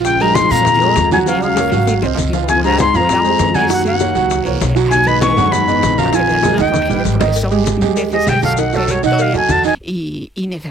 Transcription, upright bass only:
Already playing: A#1
0.51 A#2
0.96 D#2
1.72 G#1
2.03 C2
2.18 C#2
2.94 F2
3.39 F#2
4.15 C#2
4.45 C2
4.61 B1
5.37 F#2
5.83 A#1
6.59 D#2
6.90 A1
7.05 G#1
7.81 D#2
8.27 B1
9.03 B2
9.33 F2
9.49 E2

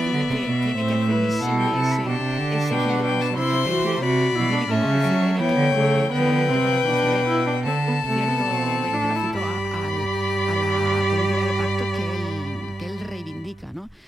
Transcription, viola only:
Already playing: B3
0.78 C4
1.10 E4
2.07 D4
3.36 E4
3.69 F#4
3.86 G4
4.02 F#4
4.35 E4
4.53 D4
4.70 C#4
5.40 B3
5.76 A3
6.12 B3
6.49 C4
6.87 D4
7.27 E4
7.47 D4
7.66 C4
7.88 B3
8.08 A3
8.28 B3
8.50 C4
8.93 D4
9.16 E4
9.38 G4

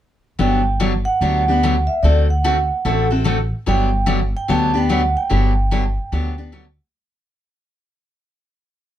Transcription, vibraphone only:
0.40 G5
1.05 F#5
1.87 E5
2.03 D5
2.30 F#5
3.69 G5
4.37 G5
4.50 A5
4.77 G5
4.91 F#5
5.17 G5

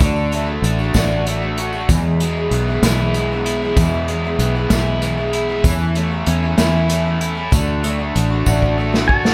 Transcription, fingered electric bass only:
0.00 D2
0.62 A1
0.95 A1
1.89 E2
2.51 B1
2.82 B1
3.77 E2
4.39 B1
4.71 B1
5.64 E2
6.27 E2
6.58 E2
7.52 D2
8.16 A1
8.47 A1

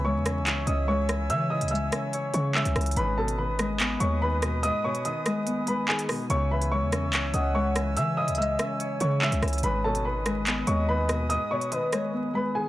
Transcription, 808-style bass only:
Already playing: C#2
0.15 E2
0.41 C#2
0.67 C#2
1.30 E3
1.61 C#2
2.34 C#3
2.65 C#2
2.76 C#2
2.97 G#1
4.01 D#2
6.30 C#2
6.82 E2
7.08 C#2
7.34 C#2
7.97 E3
8.28 C#2
9.01 C#3
9.32 C#2
9.42 C#2
9.63 G#1
10.68 D#2

